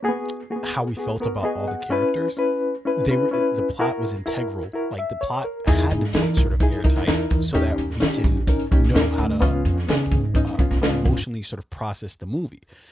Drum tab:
HH |----------------|----------------|----------------|x-x-x-x-xxxxx-x-|
SD |----------------|----------------|----------------|---oo------oo---|
BD |----------------|----------------|----------------|o-----o-o-o---o-|

HH |x-x-x-x-xxxxx-x-|x-x-x-x-xxxxx-o-|
SD |---oo------oo---|---oo------oo---|
BD |------o-o-o-----|o-----o-o-o---o-|